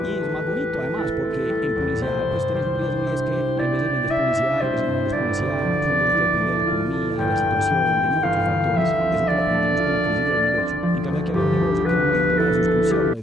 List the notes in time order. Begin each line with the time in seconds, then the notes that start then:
Already playing: A1 E2 G3 C4 E4 A4 B4
0.21 A4
0.47 G4
0.73 A4
0.98 E4 A4
1.24 C4
1.49 G3
1.76 E2
2.02 C2 C5
2.28 G2
2.54 G3 C5
2.81 D4
3.06 E4
3.33 G4
3.59 E4 D5
3.85 G4
4.11 E4 E5
4.36 D4
4.61 G3 C5
4.88 G2
5.13 G1 D5
5.38 D2
5.64 F3
5.89 B3
6.15 E4
6.40 A4
6.67 F4
6.93 A4
7.19 G1 G5
7.45 G2
7.70 E3
7.97 C4
8.23 G1 F5
8.48 D2
8.74 F3 E5
9.00 C4
9.26 D4 D5
9.54 A4
9.79 F4
10.05 A4
10.31 D4
10.57 C4
10.83 F3
11.08 D2
11.34 G1 G4
11.60 D2
11.85 F3 B4
12.13 B3
12.38 E4 A4
12.65 A4
12.91 F4 G4